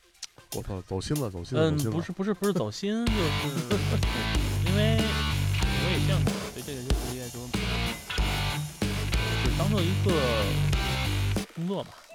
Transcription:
0.52 closed hi-hat
1.16 closed hi-hat
1.79 closed hi-hat
2.44 closed hi-hat
3.07 G1 G2 D3 G3, kick, open hi-hat
3.39 muted picked electric bass stroke, muted distorted electric guitar stroke, open hi-hat
3.56 snare
3.71 G1 G2 D3, snare, open hi-hat
4.03 A1 A2 E3 A3, kick, open hi-hat
4.35 G1 G2 D3, kick, open hi-hat
4.66 G1 G2 D3, open hi-hat
4.99 D2 D3 A3 D4, snare, open hi-hat
5.31 G1 G2 D3, open hi-hat
5.62 C2 C3 G3 C4, kick, open hi-hat
5.94 G1 G2 D3, open hi-hat
6.11 snare
6.27 snare, open hi-hat
6.58 open hi-hat
6.90 kick, open hi-hat
7.22 open hi-hat
7.54 A#1 A#2 F3 A#3, snare
7.86 muted distorted electric guitar stroke, snare, open hi-hat
8.18 G1 G2 D3 G3, kick, open hi-hat
8.50 muted distorted electric guitar stroke, muted picked electric bass stroke, open hi-hat
8.81 G1 G2 D3, snare, open hi-hat
9.13 A1 A2 E3 A3, kick, open hi-hat
9.46 G2 D3, kick, open hi-hat
9.77 G1 G2 D3, open hi-hat
10.09 D2 D3 A3 D4, snare, open hi-hat
10.41 G1 G2 D3, open hi-hat
10.73 C2 C3 G3 C4, kick, open hi-hat
11.04 G1 G2 D3, open hi-hat
11.36 snare, open hi-hat

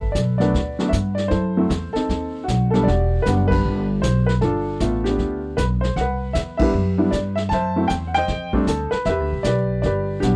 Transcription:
Already playing: G1 A4 B4 E5
0.01 kick
0.12 B1 D5, kick, snare, hi-hat pedal
0.38 F#3 A3 B3 D4 F#4 B4 D5, snare
0.54 D2, brush sweep, kick, snare
0.79 F#3 A3 B3 D4, snare
0.89 G2 E5, kick, snare
0.93 hi-hat pedal
1.15 D5, snare
1.28 F#2 E4 A4 C5, brush sweep, kick, snare
1.57 F#3 A3 C4 E4
1.70 E2, kick, snare, hi-hat pedal
1.93 C4 D#4 A4, muted upright bass stroke, snare
2.09 D#2, brush sweep, kick, snare
2.44 F#4
2.48 B1, kick, snare, hi-hat pedal
2.70 G3 B3 A4, snare
2.75 D4 A4
2.83 E1 D5
2.87 F#4 G4, brush sweep, kick, snare
3.22 F#1 B4, kick, snare, hi-hat pedal
3.26 G3 B3 D4 F#5
3.48 D4 B4, kick, crash
3.52 G4
3.65 G1, brush sweep
4.02 B1 C5, kick, snare, hi-hat pedal
4.26 B4, snare
4.41 G1 D4 F4 A4, brush sweep, kick, snare
4.80 A1 A3 B3 F4 E5, kick, snare, hi-hat pedal
5.04 B3 D4 G4, snare
5.19 D2, brush sweep, kick, snare
5.57 B1 B4, kick, snare, hi-hat pedal
5.81 C5, snare
5.96 C2 F#5, brush sweep, kick, snare
6.01 B4
6.33 E2 E5, kick, snare, hi-hat pedal
6.57 G3 B3 D4 E4 E5, kick, crash
6.62 G4 B4
6.74 F#2, brush sweep
6.98 G3 B3 D4 E4
7.11 G2 D5, kick, snare, hi-hat pedal
7.35 E5, snare
7.49 F#2 A5, brush sweep, kick, snare
7.53 C5 E5
7.76 F#3 A3 C4 E4
7.88 E2 G5, kick, snare, hi-hat pedal
8.07 F#5
8.14 C5 D#5 G5, snare
8.28 F2, brush sweep, kick, snare
8.53 G3 A3 C4 D4, kick
8.67 D2 A4, kick, snare, hi-hat pedal
8.91 B4, muted upright bass stroke, snare
9.05 E2 E5, brush sweep, kick, snare
9.09 G4 B4
9.20 D2
9.33 B1
9.43 B1 G4 B4 D5, kick, snare, hi-hat pedal
9.82 G1 G4 B4 D5, brush sweep, kick, snare
10.20 B1 G3 B3 D4 F#4 G4, kick, snare, hi-hat pedal

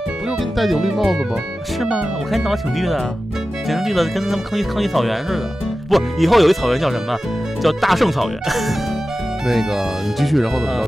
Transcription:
Already playing: D5
0.06 E2 E3 B3 D4 G#4 C#5
0.26 E5
0.38 G#2 E3 B3 D4 G#4 D5
0.58 D#5
0.70 A2 E3 G3 C#4 E4 A4 E5
0.90 C#4 E4 A4 D5
1.03 G2 E3 G3 C#4 E4 A4 C#5
1.23 B4
1.35 F#2 E3 G3 C#4 E4 A4 C#5
1.57 D5
1.68 E2 E3 G3 C#4 E4 A4
1.72 E5
1.90 F#5
2.01 D2 D3 F#3 A3 C#4 F#4 E5
2.21 A3 C#4 F#4 A4
2.33 C#2 D3 F#3 A3 C#4 F#4 C#5
2.54 E5
2.66 B1 D3 F#3 A3 C#4 F#4 F#5
2.86 D5
2.98 A1 D3 F#3 A3 C#4 F#4
3.31 D2 D3 F#3 A3 C#4 F#4 A4
3.35 C#5
3.51 A3 C#4 F#4 C#5 E5
3.64 D3 F#3 A3 C#4 F#4 D5 F#5
3.85 C#5 E5
3.96 A1 D3 F#3 A3 C#4 F#4
4.19 A4 D5
4.29 D3 F#3 A3 C#4 F#4
4.50 A4 C#5
4.62 B1 B2 F#3 A3 D4 F#4 B4
4.82 A3 D4 F#4 A4 C#5
4.95 B2 F#3 A3 D4 F#4 B4
5.15 B4 D5
5.27 C#2 B2 F#3 A3 D4 F#4
5.60 D2 B2 F#3 A3 D4 F#4
5.92 E2 E3 B3 D4 G#4 B4
6.10 B3 D4 G#4
6.24 E3 B3 D4 G#4 D5 F#5
6.46 B4 E5
6.57 B1 E3 B3 D4 G#4
6.79 B4 D5
6.90 E3 B3 D4 G#4 B4 D5
7.10 A4 C#5
7.22 A1 B2 E3 A3 C#4 E4 A4 B4
7.43 A3 C#4 A4 C#5
7.55 B2 E3 A3 C#4 E4 A4 B4
7.77 A4 C#5
7.88 E1 B2 E3 A3 C#4 A4
8.21 B2 E3 A3 C#4 A4
8.41 F#5 A5
8.54 D2 D3 F#3 A3 C#4 F#4
8.73 A3 C#4 F#4 D5 G5
8.86 D3 F#3 A3 C#4 F#4
9.07 D5 F#5
9.19 A1 D3 F#3 A3 C#4 F#4
9.39 F#5 A5
9.52 D3 F#3 A3 C#4 F#4
9.72 E5 G#5
9.84 E2 E3 B3 D4 G#4
10.03 B3 D4 G#4
10.17 E3 B3 D4 G#4 D5 F#5
10.37 B4 E5
10.49 C#2 E3 B3 D4 G#4
10.83 B1

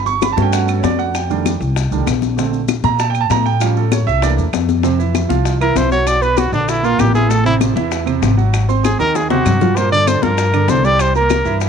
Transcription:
Already playing: G1
0.06 C#6, high conga, maracas
0.22 B5, high bongo, high conga, claves, maracas
0.32 F#4 A5
0.37 G2 A3 B3 C#4, high conga, maracas
0.42 G5
0.53 F#5, high bongo, high conga, maracas
0.68 A4, high conga, claves, maracas
0.79 F2 C#5
0.84 D5, high bongo, low bongo, high conga, maracas
0.99 F#5, high conga, maracas
1.15 G5, high bongo, high conga, claves, maracas
1.30 D#3 G3 A3 D4, high bongo, high conga, maracas
1.45 high bongo, high conga, claves, maracas
1.60 C2, high bongo, high conga, maracas
1.76 high bongo, high conga, maracas
1.91 C2 D#3 G3 A3 D4, high conga, maracas
2.07 A#1, high bongo, low bongo, high conga, claves, maracas
2.22 high bongo, high conga, maracas
2.37 D3 A3 C4, high bongo, high conga, maracas
2.53 high conga, maracas
2.68 high bongo, high conga, claves, maracas
2.84 A#2 A#5, high conga, maracas
2.99 A5, high bongo, high conga, maracas
3.10 G5
3.15 high conga, claves, maracas
3.21 A5
3.30 A2 A#5, high bongo, low bongo, high conga, maracas
3.46 G5, high conga, maracas
3.60 F3 G3 C#4 F5, high bongo, high conga, claves, maracas
3.77 A4, high bongo, high conga, maracas
3.92 C#5, high bongo, high conga, claves, maracas
4.07 C2 E5, high bongo, high conga, maracas
4.22 E3 A3 A#3 D4 D5, high bongo, high conga, maracas
4.38 E2, high conga, maracas
4.53 F2, high bongo, low bongo, high conga, claves, maracas
4.68 high bongo, high conga, maracas
4.83 C3 C4 C5, high bongo, high conga, maracas
4.98 E3 E4 E5, high conga, maracas
5.15 high bongo, high conga, claves, maracas
5.29 C2 F3 F4 F5, high conga, maracas
5.45 high bongo, high conga, maracas
5.60 E3 E4 A#4 E5, high conga, claves, maracas
5.75 B1 C5, high bongo, low bongo, high conga, maracas
5.91 F#3 F#4 C#5 F#5, high conga, maracas
6.07 D5, high bongo, high conga, claves, maracas
6.21 B3 B4 B5, high bongo, high conga, maracas
6.37 F#4, high bongo, high conga, claves, maracas
6.52 A#1 D3 D4 D5, high bongo, high conga, maracas
6.68 E4, high bongo, high conga, maracas
6.83 A#2 A#3 F4 A#4, high conga, maracas
6.99 A1 G4, high bongo, low bongo, high conga, claves, maracas
7.14 E3 E4 G#4 E5, high bongo, high conga, maracas
7.29 A2 A3 A4, high bongo, high conga, maracas
7.45 C3 C4 E4 C5, high conga, maracas
7.61 high bongo, high conga, claves, maracas
7.76 E2 E3 E4 E5, high conga, maracas
7.92 high bongo, high conga, maracas
8.06 C3 C4 C5, high conga, claves, maracas
8.22 G#1, high bongo, low bongo, high conga, maracas
8.37 F#3 F#4 F#5, high conga, maracas
8.54 high bongo, high conga, claves, maracas
8.68 C4 C5 C6, high bongo, high conga, maracas
8.84 G#4, high bongo, high conga, claves, maracas
8.99 D#2 D#3 D#4 A#4 D#5, high bongo, high conga, maracas
9.15 G#4, high bongo, high conga, maracas
9.30 C3 C4 F#4 C5, high bongo, high conga, maracas
9.45 G2, low bongo, low conga, claves, maracas
9.61 F3 F4 F5, low bongo, low conga, maracas
9.77 A#2 A#3 A#4 C5, high bongo, high conga, maracas
9.92 D3 D4 D5, high conga, maracas
10.07 C5, high bongo, high conga, claves, maracas
10.22 G2 F3 F4 A#4 F5, high conga, maracas
10.38 high bongo, high conga, maracas
10.53 D3 D4 D5, high conga, claves, maracas
10.68 C2 C5, high bongo, low bongo, high conga, maracas
10.84 G3 G4 D5 G5, high conga, maracas
10.99 C5, high bongo, high conga, claves, maracas
11.15 A#3 A#4 A#5, high bongo, high conga, maracas
11.30 high bongo, high conga, claves, maracas
11.45 G2 E3 E4 E5, high bongo, high conga, maracas
11.61 high bongo, high conga, maracas

